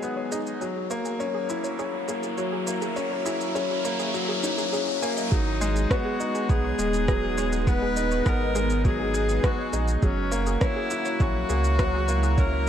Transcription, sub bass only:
0.32 0.56 A#1 medium
0.61 1.16 F#1 medium
1.79 2.03 A#1 medium
2.08 3.51 C#2 medium
3.55 4.43 F#1 medium
4.58 5.28 F#2 medium
5.32 5.87 G#1 loud
6.49 6.74 B1 medium
6.79 8.22 D#1 loud
8.26 9.40 G#1 medium
9.73 9.97 A#1 medium
10.03 10.57 F#1 loud
11.20 11.44 A#1 medium
11.50 12.69 C#2 loud

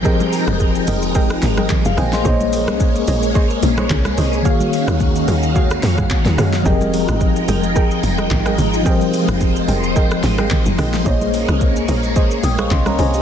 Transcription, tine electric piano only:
0.02 2.20 F3 medium
0.02 2.20 C4 medium
0.02 1.67 G4 medium
0.07 1.68 G#4 medium
0.07 1.68 A#4 medium
0.07 1.69 C5 medium
1.86 1.98 G#4 medium
1.86 1.97 F5 medium
1.98 2.13 C5 medium
1.98 2.12 G#5 medium
2.13 2.28 D#5 medium
2.13 2.39 C6 medium
2.22 4.40 A#3 medium
2.22 4.41 G#4 medium
2.22 4.42 C5 medium
2.28 4.43 C#5 medium
2.28 4.43 D#5 medium
4.42 6.60 D#3 medium
4.42 6.61 A#3 medium
4.42 6.62 F#4 medium
4.47 6.62 G#4 medium
4.47 6.63 C#5 medium
4.47 6.64 F5 medium
6.62 8.80 F3 medium
6.62 8.81 C4 medium
6.62 8.82 G4 medium
6.67 8.82 G#4 medium
6.67 8.83 A#4 medium
6.67 8.84 D#5 medium
8.83 11.00 F3 medium
8.83 11.01 C4 medium
8.83 11.02 G4 medium
8.87 11.03 G#4 medium
8.87 11.03 A#4 medium
8.87 11.04 C5 medium
11.03 13.21 A#3 medium
11.03 12.40 G#4 medium
11.03 12.41 C5 medium
11.09 12.42 C#5 medium
11.09 12.43 D#5 medium
12.44 12.59 G5 medium
12.44 12.58 D#6 medium
12.60 12.71 F5 medium
12.60 12.71 C#6 medium
12.72 12.86 D#5 medium
12.72 12.86 C6 medium
12.87 12.99 C#5 medium
12.87 12.98 A#5 medium
12.99 13.14 C5 medium
12.99 13.13 G#5 medium
13.15 13.21 G4 medium
13.15 13.21 D#5 medium

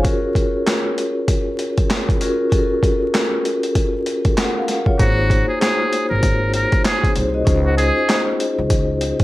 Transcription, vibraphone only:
0.00 1.10 C#4 medium
0.00 1.11 F4 medium
0.00 1.11 F#4 medium
0.00 0.21 C#5 medium
0.04 1.11 G#4 medium
0.04 1.11 A#4 medium
2.21 2.48 C#4 medium
2.21 2.48 F4 medium
2.21 2.48 F#4 medium
2.21 2.49 G#4 medium
2.21 2.49 A#4 loud
2.50 3.57 C#4 medium
2.50 3.58 F4 medium
2.50 3.58 F#4 medium
2.50 3.58 G#4 medium
2.50 2.60 A4 medium
2.58 3.62 A#4 medium
4.39 4.56 A#4 medium
4.39 4.56 F#5 medium
4.57 4.86 F5 medium
4.87 5.16 F4 medium
4.87 5.16 C#5 medium
4.99 6.06 A#3 medium
4.99 6.06 D#4 medium
4.99 6.06 F#4 medium
4.99 6.07 G#4 medium
4.99 6.07 C5 medium
7.02 7.15 C4 medium
7.02 7.15 G#4 medium
7.16 7.34 D#4 medium
7.16 7.33 C5 medium
7.34 7.64 F#4 medium
7.34 7.64 D#5 medium
7.45 8.53 C#4 medium
7.45 8.53 D#4 medium
7.45 8.53 F4 medium
7.45 8.53 G#4 medium
7.45 8.54 C5 medium

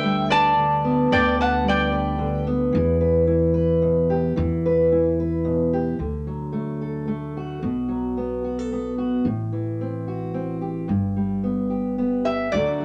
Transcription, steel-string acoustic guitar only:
0.00 0.55 D3 medium
0.00 1.63 G3 medium
0.00 0.29 B4 medium
0.30 1.38 B4 medium
0.56 1.08 D3 medium
0.84 2.47 B3 medium
1.11 2.17 D3 medium
1.39 1.92 B4 medium
1.63 2.72 G3 medium
1.92 3.00 B4 medium
2.18 2.70 D3 medium
2.47 3.27 B3 medium
2.72 4.35 E3 medium
3.01 3.53 B4 medium
3.27 4.33 E4 medium
3.54 4.33 B4 medium
3.82 4.33 B2 medium
4.10 4.34 G4 medium
4.36 5.99 E3 medium
4.66 5.19 B4 medium
4.92 5.97 E4 medium
5.20 5.97 B4 medium
5.45 5.96 B2 medium
5.73 5.97 G4 medium
5.99 7.59 D3 medium
6.27 7.59 F#3 soft
6.53 7.06 A3 soft
6.81 7.36 A4 soft
7.08 7.62 A3 medium
7.37 8.43 F#4 soft
7.62 9.26 B2 medium
7.88 9.22 F#3 soft
8.17 8.71 B3 soft
8.44 8.59 F#4 soft
8.59 8.98 A4 soft
8.72 9.23 B3 medium
8.98 9.26 F#4 soft
9.26 10.86 A2 medium
9.52 10.89 E3 soft
9.81 10.33 C4 soft
10.08 10.61 F#4 soft
10.34 10.86 C4 medium
10.61 10.86 G4 soft
10.88 12.49 G2 medium
11.16 12.49 G3 soft
11.44 11.97 B3 soft
11.70 12.24 G4 soft
11.98 12.49 B3 medium
12.25 12.49 G4 soft
12.53 12.84 D3 medium
12.53 12.84 F#3 medium
12.53 12.79 A3 medium
12.53 12.84 D4 medium
12.53 12.84 F#4 medium
12.80 12.84 A3 medium

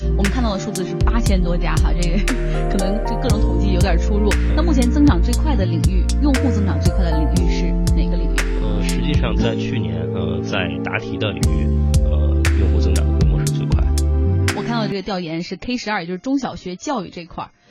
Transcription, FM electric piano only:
0.00 3.25 D#3 medium
0.00 3.25 A#3 medium
0.00 3.26 F4 medium
0.00 3.27 G4 medium
0.00 2.26 D5 medium
2.29 2.53 A#4 medium
2.29 2.53 D#5 medium
2.54 2.78 C5 medium
2.54 2.78 F5 medium
2.80 3.04 D5 medium
2.80 3.03 G5 medium
3.05 3.53 F5 medium
3.05 3.53 A#5 medium
3.27 7.31 A#2 medium
3.27 7.32 A#3 medium
3.27 7.33 D4 medium
3.32 6.32 A4 medium
3.32 6.33 C5 medium
6.36 6.84 A#4 medium
6.36 6.83 E5 medium
6.86 7.11 C5 medium
6.86 7.10 F5 medium
7.12 7.60 E5 medium
7.12 7.60 A5 medium
7.35 9.35 F3 medium
7.35 9.36 C4 medium
7.35 9.36 E4 medium
7.39 9.37 G4 medium
7.39 9.38 A4 medium
9.38 11.38 A2 medium
9.38 11.39 A3 medium
9.38 11.40 C#4 medium
9.42 11.40 G4 medium
9.42 11.41 A#4 medium
11.41 14.92 D3 medium
11.41 14.92 A3 medium
11.41 14.92 E4 medium
11.45 14.92 G4 medium
11.45 14.92 C5 medium

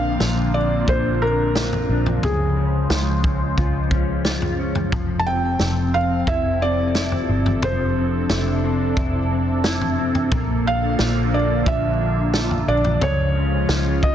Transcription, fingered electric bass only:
0.00 0.17 A#1 loud
0.20 0.85 A#1 medium
0.88 1.85 A#1 loud
1.89 2.21 A#1 medium
2.23 2.87 C#2 medium
2.90 3.54 C#2 medium
3.58 4.88 C#2 loud
4.92 5.56 F1 medium
5.60 6.24 F1 medium
6.27 7.24 F1 loud
7.29 7.61 G1 medium
7.63 8.26 F1 medium
8.30 8.94 F1 medium
8.97 10.28 F1 loud
10.32 10.96 A#1 loud
10.99 11.63 A#1 medium
11.66 12.64 A#1 loud
12.68 13.00 A#1 medium
13.02 13.66 C#2 medium
13.69 14.14 C#2 medium

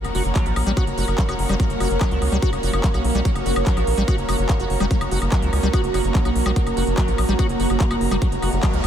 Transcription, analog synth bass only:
0.04 0.12 F#1 medium
0.15 0.22 F#1 loud
0.25 0.32 F#1 medium
0.46 0.53 A#1 medium
0.56 0.63 A#1 loud
0.67 0.74 A#1 medium
0.87 0.94 F#1 medium
0.98 1.05 F#1 loud
1.08 1.15 F#1 medium
1.29 1.36 F#1 medium
1.39 1.46 F#1 loud
1.49 1.56 F#1 loud
1.70 1.77 F#1 medium
1.80 1.88 F#1 loud
1.91 1.98 F#1 medium
2.11 2.19 C#2 medium
2.22 2.29 C#2 medium
2.32 2.39 C#2 medium
2.53 2.60 F#1 medium
2.63 2.70 F#1 loud
2.73 2.81 F#1 medium
2.94 3.01 B1 medium
3.04 3.12 B1 loud
3.15 3.22 B1 loud
3.35 3.43 F#1 medium
3.46 3.53 F#1 loud
3.56 3.63 F#1 medium
3.77 3.84 A#1 medium
3.87 3.94 A#1 loud
3.98 4.05 A#1 medium
4.18 4.25 F#1 medium
4.29 4.36 F#1 loud
4.39 4.46 F#1 medium
4.60 4.67 F#1 medium
4.70 4.77 F#1 loud
4.80 4.88 F#1 medium
5.01 5.08 F#1 medium
5.11 5.19 F#1 loud
5.22 5.29 F#1 medium
5.42 5.50 C#2 medium
5.53 5.60 C#2 loud
5.63 5.70 C#2 medium
5.84 5.91 F#1 medium
5.94 6.01 F#1 loud
6.05 6.12 F#1 medium
6.25 6.32 B1 medium
6.36 6.43 B1 medium
6.46 6.53 B1 loud
6.67 6.74 F#1 medium
6.77 6.84 F#1 loud
6.87 6.94 F#1 loud
7.08 7.15 A#1 medium
7.18 7.25 A#1 loud
7.29 7.36 A#1 medium
7.49 7.57 F#1 medium
7.60 7.67 F#1 loud
7.70 7.77 F#1 medium
7.91 7.98 F#1 medium
8.01 8.08 F#1 loud
8.11 8.19 F#1 medium
8.32 8.39 F#1 medium
8.42 8.50 F#1 loud
8.53 8.60 F#1 medium
8.73 8.81 C#2 medium

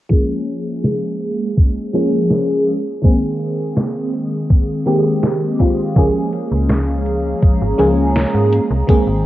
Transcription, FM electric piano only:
0.09 1.89 F3 medium
0.09 1.89 G#3 medium
0.09 1.90 A#3 medium
0.09 1.90 C#4 medium
0.09 1.90 G#4 medium
1.93 2.65 F3 medium
1.93 2.65 G#3 medium
1.93 2.65 A#3 medium
1.93 2.65 C#4 medium
1.93 2.65 G#4 loud
3.02 4.81 D#3 medium
3.02 4.82 G#3 medium
3.02 4.82 A#3 medium
3.02 4.83 C4 medium
3.02 4.83 G#4 medium
4.86 5.55 D#3 medium
4.86 5.55 G#3 medium
4.86 5.55 A#3 medium
4.86 5.56 C4 medium
4.86 5.56 G4 medium
5.59 5.92 D#3 medium
5.59 5.92 G#3 medium
5.59 5.92 A#3 medium
5.59 5.92 C4 medium
5.59 5.92 F4 medium
5.95 7.74 F3 medium
5.95 7.75 G#3 medium
5.95 7.75 A#3 medium
5.95 7.75 C#4 medium
5.95 7.76 G#4 medium
7.78 8.50 F3 medium
7.78 8.50 G#3 medium
7.78 8.50 A#3 medium
7.78 8.50 C#4 medium
7.78 8.50 G#4 loud
8.87 9.26 D#3 medium
8.87 9.26 G#3 medium
8.87 9.26 A#3 medium
8.87 9.26 C4 medium
8.87 9.26 G#4 medium

